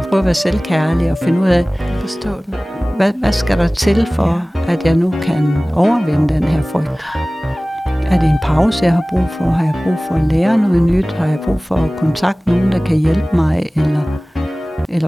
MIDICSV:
0, 0, Header, 1, 4, 480
1, 0, Start_track
1, 0, Tempo, 576923
1, 1497, Time_signature, 4, 2, 24, 8
1, 12356, End_track
2, 0, Start_track
2, 0, Title_t, "Soft synth lead"
2, 0, Program_c, 0, 80
2, 0, Note_on_c, 0, 75, 106
2, 295, Note_off_c, 0, 75, 0
2, 300, Note_on_c, 0, 74, 86
2, 408, Note_off_c, 0, 74, 0
2, 545, Note_on_c, 0, 74, 89
2, 1228, Note_off_c, 0, 74, 0
2, 5828, Note_on_c, 0, 82, 127
2, 6297, Note_on_c, 0, 79, 114
2, 6309, Note_off_c, 0, 82, 0
2, 6661, Note_off_c, 0, 79, 0
2, 6666, Note_on_c, 0, 79, 114
2, 7021, Note_on_c, 0, 77, 108
2, 7034, Note_off_c, 0, 79, 0
2, 7497, Note_on_c, 0, 79, 104
2, 7510, Note_off_c, 0, 77, 0
2, 7976, Note_on_c, 0, 81, 107
2, 7988, Note_off_c, 0, 79, 0
2, 8215, Note_on_c, 0, 79, 88
2, 8227, Note_off_c, 0, 81, 0
2, 8936, Note_off_c, 0, 79, 0
2, 12356, End_track
3, 0, Start_track
3, 0, Title_t, "Analog polysynth"
3, 0, Program_c, 1, 90
3, 0, Note_on_c, 1, 60, 79
3, 0, Note_on_c, 1, 63, 71
3, 0, Note_on_c, 1, 67, 67
3, 0, Note_on_c, 1, 70, 71
3, 0, Note_on_c, 1, 75, 83
3, 260, Note_off_c, 1, 60, 0
3, 261, Note_off_c, 1, 63, 0
3, 261, Note_off_c, 1, 67, 0
3, 262, Note_off_c, 1, 70, 0
3, 263, Note_off_c, 1, 75, 0
3, 417, Note_on_c, 1, 60, 88
3, 418, Note_on_c, 1, 63, 83
3, 421, Note_on_c, 1, 67, 87
3, 422, Note_on_c, 1, 70, 83
3, 423, Note_on_c, 1, 74, 100
3, 822, Note_off_c, 1, 60, 0
3, 822, Note_off_c, 1, 63, 0
3, 823, Note_off_c, 1, 67, 0
3, 824, Note_off_c, 1, 70, 0
3, 824, Note_off_c, 1, 74, 0
3, 1009, Note_on_c, 1, 60, 92
3, 1012, Note_on_c, 1, 63, 87
3, 1012, Note_on_c, 1, 67, 85
3, 1016, Note_on_c, 1, 70, 86
3, 1017, Note_on_c, 1, 72, 98
3, 1342, Note_off_c, 1, 60, 0
3, 1343, Note_off_c, 1, 63, 0
3, 1344, Note_off_c, 1, 67, 0
3, 1346, Note_off_c, 1, 70, 0
3, 1346, Note_off_c, 1, 72, 0
3, 1490, Note_on_c, 1, 59, 89
3, 1492, Note_on_c, 1, 66, 80
3, 1494, Note_on_c, 1, 68, 84
3, 1496, Note_on_c, 1, 75, 99
3, 1497, Note_on_c, 1, 70, 80
3, 1903, Note_off_c, 1, 59, 0
3, 1904, Note_off_c, 1, 66, 0
3, 1905, Note_off_c, 1, 68, 0
3, 1906, Note_off_c, 1, 70, 0
3, 1906, Note_off_c, 1, 75, 0
3, 2097, Note_on_c, 1, 59, 87
3, 2099, Note_on_c, 1, 66, 84
3, 2100, Note_on_c, 1, 68, 88
3, 2102, Note_on_c, 1, 70, 83
3, 2103, Note_on_c, 1, 75, 98
3, 2501, Note_off_c, 1, 59, 0
3, 2502, Note_off_c, 1, 66, 0
3, 2503, Note_off_c, 1, 68, 0
3, 2504, Note_off_c, 1, 70, 0
3, 2504, Note_off_c, 1, 75, 0
3, 2689, Note_on_c, 1, 59, 103
3, 2690, Note_on_c, 1, 66, 104
3, 2691, Note_on_c, 1, 68, 102
3, 2692, Note_on_c, 1, 70, 101
3, 2694, Note_on_c, 1, 75, 120
3, 3022, Note_off_c, 1, 59, 0
3, 3023, Note_off_c, 1, 66, 0
3, 3023, Note_off_c, 1, 68, 0
3, 3024, Note_off_c, 1, 70, 0
3, 3025, Note_off_c, 1, 75, 0
3, 3174, Note_on_c, 1, 59, 97
3, 3176, Note_on_c, 1, 66, 90
3, 3176, Note_on_c, 1, 68, 93
3, 3179, Note_on_c, 1, 70, 88
3, 3180, Note_on_c, 1, 78, 109
3, 3416, Note_off_c, 1, 59, 0
3, 3416, Note_off_c, 1, 66, 0
3, 3416, Note_off_c, 1, 68, 0
3, 3418, Note_off_c, 1, 70, 0
3, 3419, Note_off_c, 1, 78, 0
3, 3780, Note_on_c, 1, 65, 84
3, 3781, Note_on_c, 1, 61, 90
3, 3784, Note_on_c, 1, 66, 83
3, 3785, Note_on_c, 1, 70, 88
3, 3786, Note_on_c, 1, 75, 112
3, 4101, Note_off_c, 1, 65, 0
3, 4102, Note_off_c, 1, 61, 0
3, 4103, Note_off_c, 1, 66, 0
3, 4103, Note_off_c, 1, 70, 0
3, 4104, Note_off_c, 1, 75, 0
3, 4257, Note_on_c, 1, 61, 112
3, 4259, Note_on_c, 1, 77, 95
3, 4262, Note_on_c, 1, 66, 101
3, 4264, Note_on_c, 1, 70, 99
3, 4265, Note_off_c, 1, 77, 0
3, 4265, Note_on_c, 1, 77, 99
3, 4315, Note_off_c, 1, 77, 0
3, 4317, Note_on_c, 1, 78, 127
3, 4661, Note_off_c, 1, 61, 0
3, 4664, Note_off_c, 1, 66, 0
3, 4665, Note_off_c, 1, 70, 0
3, 4691, Note_off_c, 1, 78, 0
3, 4850, Note_on_c, 1, 61, 98
3, 4853, Note_on_c, 1, 65, 96
3, 4853, Note_on_c, 1, 66, 94
3, 4856, Note_on_c, 1, 70, 94
3, 4857, Note_on_c, 1, 75, 116
3, 5183, Note_off_c, 1, 61, 0
3, 5184, Note_off_c, 1, 65, 0
3, 5184, Note_off_c, 1, 66, 0
3, 5186, Note_off_c, 1, 70, 0
3, 5186, Note_off_c, 1, 75, 0
3, 5336, Note_on_c, 1, 60, 86
3, 5338, Note_on_c, 1, 63, 77
3, 5339, Note_on_c, 1, 67, 89
3, 5340, Note_on_c, 1, 70, 77
3, 5342, Note_on_c, 1, 74, 100
3, 5746, Note_off_c, 1, 60, 0
3, 5747, Note_off_c, 1, 63, 0
3, 5748, Note_off_c, 1, 67, 0
3, 5748, Note_off_c, 1, 70, 0
3, 5749, Note_off_c, 1, 74, 0
3, 5942, Note_on_c, 1, 60, 78
3, 5942, Note_on_c, 1, 63, 64
3, 5945, Note_on_c, 1, 67, 73
3, 5947, Note_on_c, 1, 70, 65
3, 5947, Note_on_c, 1, 74, 90
3, 6344, Note_off_c, 1, 60, 0
3, 6344, Note_off_c, 1, 63, 0
3, 6345, Note_off_c, 1, 67, 0
3, 6346, Note_off_c, 1, 70, 0
3, 6346, Note_off_c, 1, 74, 0
3, 6536, Note_on_c, 1, 60, 95
3, 6536, Note_on_c, 1, 63, 82
3, 6540, Note_on_c, 1, 67, 82
3, 6540, Note_on_c, 1, 70, 81
3, 6542, Note_on_c, 1, 74, 103
3, 6865, Note_off_c, 1, 60, 0
3, 6865, Note_off_c, 1, 63, 0
3, 6867, Note_off_c, 1, 70, 0
3, 6868, Note_off_c, 1, 67, 0
3, 6868, Note_off_c, 1, 74, 0
3, 7016, Note_on_c, 1, 60, 79
3, 7018, Note_on_c, 1, 63, 77
3, 7019, Note_on_c, 1, 67, 76
3, 7019, Note_on_c, 1, 70, 74
3, 7021, Note_on_c, 1, 74, 86
3, 7426, Note_off_c, 1, 60, 0
3, 7427, Note_off_c, 1, 63, 0
3, 7428, Note_off_c, 1, 67, 0
3, 7428, Note_off_c, 1, 70, 0
3, 7429, Note_off_c, 1, 74, 0
3, 7621, Note_on_c, 1, 60, 73
3, 7623, Note_on_c, 1, 63, 70
3, 7623, Note_on_c, 1, 67, 72
3, 7626, Note_on_c, 1, 70, 74
3, 7628, Note_on_c, 1, 75, 87
3, 7942, Note_off_c, 1, 60, 0
3, 7943, Note_off_c, 1, 63, 0
3, 7943, Note_off_c, 1, 67, 0
3, 7944, Note_off_c, 1, 70, 0
3, 7945, Note_off_c, 1, 75, 0
3, 8096, Note_on_c, 1, 60, 86
3, 8097, Note_on_c, 1, 63, 81
3, 8100, Note_on_c, 1, 67, 89
3, 8101, Note_on_c, 1, 70, 82
3, 8101, Note_on_c, 1, 74, 105
3, 8501, Note_off_c, 1, 60, 0
3, 8501, Note_off_c, 1, 63, 0
3, 8503, Note_off_c, 1, 67, 0
3, 8503, Note_off_c, 1, 70, 0
3, 8503, Note_off_c, 1, 74, 0
3, 8694, Note_on_c, 1, 60, 94
3, 8696, Note_on_c, 1, 63, 77
3, 8698, Note_on_c, 1, 67, 77
3, 8698, Note_on_c, 1, 70, 82
3, 8702, Note_on_c, 1, 72, 95
3, 9025, Note_off_c, 1, 60, 0
3, 9025, Note_off_c, 1, 63, 0
3, 9027, Note_off_c, 1, 67, 0
3, 9027, Note_off_c, 1, 70, 0
3, 9029, Note_off_c, 1, 72, 0
3, 9173, Note_on_c, 1, 59, 88
3, 9175, Note_on_c, 1, 66, 87
3, 9177, Note_on_c, 1, 70, 89
3, 9179, Note_on_c, 1, 68, 77
3, 9179, Note_on_c, 1, 75, 99
3, 9585, Note_off_c, 1, 59, 0
3, 9586, Note_off_c, 1, 66, 0
3, 9587, Note_off_c, 1, 68, 0
3, 9587, Note_off_c, 1, 70, 0
3, 9588, Note_off_c, 1, 75, 0
3, 9778, Note_on_c, 1, 59, 87
3, 9780, Note_on_c, 1, 68, 83
3, 9781, Note_on_c, 1, 66, 81
3, 9783, Note_on_c, 1, 70, 87
3, 9785, Note_on_c, 1, 75, 106
3, 10182, Note_off_c, 1, 59, 0
3, 10183, Note_off_c, 1, 66, 0
3, 10183, Note_off_c, 1, 68, 0
3, 10184, Note_off_c, 1, 70, 0
3, 10185, Note_off_c, 1, 75, 0
3, 10372, Note_on_c, 1, 59, 108
3, 10375, Note_on_c, 1, 66, 101
3, 10376, Note_on_c, 1, 68, 102
3, 10378, Note_on_c, 1, 70, 104
3, 10381, Note_on_c, 1, 75, 113
3, 10704, Note_off_c, 1, 59, 0
3, 10705, Note_off_c, 1, 66, 0
3, 10706, Note_off_c, 1, 68, 0
3, 10707, Note_off_c, 1, 70, 0
3, 10708, Note_off_c, 1, 75, 0
3, 10855, Note_on_c, 1, 59, 100
3, 10857, Note_on_c, 1, 66, 84
3, 10860, Note_on_c, 1, 68, 86
3, 10863, Note_on_c, 1, 70, 85
3, 10863, Note_on_c, 1, 75, 111
3, 11096, Note_off_c, 1, 59, 0
3, 11097, Note_off_c, 1, 66, 0
3, 11099, Note_off_c, 1, 68, 0
3, 11100, Note_off_c, 1, 70, 0
3, 11100, Note_off_c, 1, 75, 0
3, 11462, Note_on_c, 1, 61, 89
3, 11463, Note_on_c, 1, 65, 88
3, 11464, Note_on_c, 1, 66, 78
3, 11466, Note_on_c, 1, 70, 82
3, 11468, Note_on_c, 1, 75, 102
3, 11782, Note_off_c, 1, 61, 0
3, 11783, Note_off_c, 1, 65, 0
3, 11783, Note_off_c, 1, 66, 0
3, 11784, Note_off_c, 1, 70, 0
3, 11785, Note_off_c, 1, 75, 0
3, 11940, Note_on_c, 1, 61, 117
3, 11942, Note_on_c, 1, 65, 95
3, 11943, Note_on_c, 1, 66, 95
3, 11946, Note_on_c, 1, 70, 93
3, 11947, Note_on_c, 1, 75, 119
3, 12343, Note_off_c, 1, 61, 0
3, 12344, Note_off_c, 1, 65, 0
3, 12344, Note_off_c, 1, 66, 0
3, 12346, Note_off_c, 1, 70, 0
3, 12346, Note_off_c, 1, 75, 0
3, 12356, End_track
4, 0, Start_track
4, 0, Title_t, "Analog synth bass"
4, 0, Program_c, 2, 38
4, 179, Note_on_c, 2, 34, 79
4, 264, Note_off_c, 2, 34, 0
4, 417, Note_on_c, 2, 36, 102
4, 503, Note_off_c, 2, 36, 0
4, 770, Note_on_c, 2, 36, 98
4, 950, Note_off_c, 2, 36, 0
4, 1009, Note_on_c, 2, 48, 118
4, 1106, Note_off_c, 2, 48, 0
4, 1249, Note_on_c, 2, 36, 95
4, 1346, Note_off_c, 2, 36, 0
4, 1378, Note_on_c, 2, 31, 107
4, 1464, Note_off_c, 2, 31, 0
4, 1490, Note_on_c, 2, 32, 104
4, 1669, Note_off_c, 2, 32, 0
4, 1859, Note_on_c, 2, 32, 100
4, 1944, Note_off_c, 2, 32, 0
4, 2098, Note_on_c, 2, 35, 85
4, 2183, Note_off_c, 2, 35, 0
4, 2338, Note_on_c, 2, 34, 98
4, 2424, Note_off_c, 2, 34, 0
4, 2693, Note_on_c, 2, 34, 102
4, 2935, Note_on_c, 2, 32, 102
4, 2948, Note_off_c, 2, 34, 0
4, 3113, Note_off_c, 2, 32, 0
4, 3176, Note_on_c, 2, 38, 102
4, 3354, Note_off_c, 2, 38, 0
4, 3416, Note_on_c, 2, 39, 102
4, 3593, Note_off_c, 2, 39, 0
4, 3785, Note_on_c, 2, 39, 102
4, 3868, Note_off_c, 2, 39, 0
4, 4025, Note_on_c, 2, 37, 87
4, 4108, Note_off_c, 2, 37, 0
4, 4263, Note_on_c, 2, 39, 92
4, 4347, Note_off_c, 2, 39, 0
4, 4620, Note_on_c, 2, 39, 97
4, 4796, Note_off_c, 2, 39, 0
4, 4860, Note_on_c, 2, 51, 110
4, 4953, Note_off_c, 2, 51, 0
4, 5099, Note_on_c, 2, 41, 97
4, 5192, Note_off_c, 2, 41, 0
4, 5227, Note_on_c, 2, 35, 82
4, 5309, Note_off_c, 2, 35, 0
4, 5341, Note_on_c, 2, 36, 107
4, 5517, Note_off_c, 2, 36, 0
4, 5703, Note_on_c, 2, 36, 107
4, 5787, Note_off_c, 2, 36, 0
4, 5948, Note_on_c, 2, 39, 91
4, 6030, Note_off_c, 2, 39, 0
4, 6184, Note_on_c, 2, 36, 104
4, 6268, Note_off_c, 2, 36, 0
4, 6536, Note_on_c, 2, 36, 102
4, 6778, Note_on_c, 2, 34, 111
4, 6790, Note_off_c, 2, 36, 0
4, 6954, Note_off_c, 2, 34, 0
4, 7014, Note_on_c, 2, 35, 108
4, 7192, Note_off_c, 2, 35, 0
4, 7253, Note_on_c, 2, 36, 101
4, 7432, Note_off_c, 2, 36, 0
4, 7622, Note_on_c, 2, 36, 114
4, 7706, Note_off_c, 2, 36, 0
4, 7861, Note_on_c, 2, 34, 90
4, 7945, Note_off_c, 2, 34, 0
4, 8101, Note_on_c, 2, 36, 94
4, 8186, Note_off_c, 2, 36, 0
4, 8455, Note_on_c, 2, 36, 100
4, 8633, Note_off_c, 2, 36, 0
4, 8695, Note_on_c, 2, 48, 114
4, 8789, Note_off_c, 2, 48, 0
4, 8934, Note_on_c, 2, 36, 104
4, 9029, Note_off_c, 2, 36, 0
4, 9061, Note_on_c, 2, 31, 104
4, 9145, Note_off_c, 2, 31, 0
4, 9174, Note_on_c, 2, 32, 109
4, 9352, Note_off_c, 2, 32, 0
4, 9541, Note_on_c, 2, 32, 101
4, 9626, Note_off_c, 2, 32, 0
4, 9781, Note_on_c, 2, 35, 95
4, 9865, Note_off_c, 2, 35, 0
4, 10023, Note_on_c, 2, 34, 98
4, 10107, Note_off_c, 2, 34, 0
4, 10374, Note_on_c, 2, 34, 99
4, 10615, Note_on_c, 2, 32, 101
4, 10628, Note_off_c, 2, 34, 0
4, 10793, Note_off_c, 2, 32, 0
4, 10853, Note_on_c, 2, 38, 90
4, 11032, Note_off_c, 2, 38, 0
4, 11094, Note_on_c, 2, 39, 114
4, 11272, Note_off_c, 2, 39, 0
4, 11462, Note_on_c, 2, 39, 99
4, 11546, Note_off_c, 2, 39, 0
4, 11703, Note_on_c, 2, 37, 94
4, 11787, Note_off_c, 2, 37, 0
4, 11944, Note_on_c, 2, 39, 94
4, 12027, Note_off_c, 2, 39, 0
4, 12298, Note_on_c, 2, 39, 101
4, 12356, Note_off_c, 2, 39, 0
4, 12356, End_track
0, 0, End_of_file